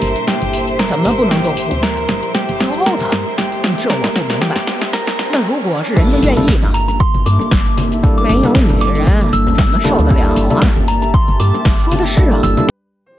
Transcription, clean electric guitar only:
0, 0, Header, 1, 2, 480
1, 0, Start_track
1, 0, Tempo, 517241
1, 1697, Time_signature, 4, 2, 24, 8
1, 11786, End_track
2, 0, Start_track
2, 0, Title_t, "Clean electric guitar"
2, 0, Program_c, 0, 27
2, 0, Note_on_c, 0, 70, 95
2, 254, Note_off_c, 0, 70, 0
2, 257, Note_on_c, 0, 67, 85
2, 734, Note_off_c, 0, 67, 0
2, 737, Note_on_c, 0, 70, 98
2, 1213, Note_off_c, 0, 70, 0
2, 1217, Note_on_c, 0, 67, 86
2, 1694, Note_off_c, 0, 67, 0
2, 1698, Note_on_c, 0, 70, 96
2, 2173, Note_off_c, 0, 70, 0
2, 2177, Note_on_c, 0, 67, 88
2, 2654, Note_off_c, 0, 67, 0
2, 2658, Note_on_c, 0, 70, 102
2, 3133, Note_off_c, 0, 70, 0
2, 3137, Note_on_c, 0, 67, 87
2, 3613, Note_off_c, 0, 67, 0
2, 3617, Note_on_c, 0, 70, 95
2, 4094, Note_off_c, 0, 70, 0
2, 4097, Note_on_c, 0, 67, 88
2, 4544, Note_off_c, 0, 67, 0
2, 4578, Note_on_c, 0, 70, 95
2, 5072, Note_off_c, 0, 70, 0
2, 11786, End_track
0, 0, End_of_file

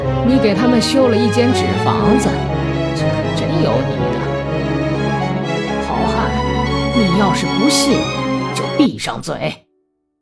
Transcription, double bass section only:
0, 0, Header, 1, 2, 480
1, 0, Start_track
1, 0, Key_signature, 4, "minor"
1, 0, Tempo, 492207
1, 26, Time_signature, 4, 2, 24, 8
1, 8641, End_track
2, 0, Start_track
2, 0, Title_t, "Double bass section"
2, 0, Program_c, 0, 48
2, 30, Note_on_c, 0, 36, 68
2, 264, Note_off_c, 0, 36, 0
2, 277, Note_on_c, 0, 37, 73
2, 355, Note_off_c, 0, 37, 0
2, 510, Note_on_c, 0, 39, 71
2, 981, Note_off_c, 0, 39, 0
2, 993, Note_on_c, 0, 44, 73
2, 1463, Note_off_c, 0, 44, 0
2, 1474, Note_on_c, 0, 42, 73
2, 1712, Note_off_c, 0, 42, 0
2, 1719, Note_on_c, 0, 45, 78
2, 1952, Note_on_c, 0, 37, 61
2, 1955, Note_off_c, 0, 45, 0
2, 2870, Note_off_c, 0, 37, 0
2, 2915, Note_on_c, 0, 32, 67
2, 3856, Note_off_c, 0, 32, 0
2, 3882, Note_on_c, 0, 37, 69
2, 7705, Note_off_c, 0, 37, 0
2, 7706, Note_on_c, 0, 36, 57
2, 8641, Note_off_c, 0, 36, 0
2, 8641, End_track
0, 0, End_of_file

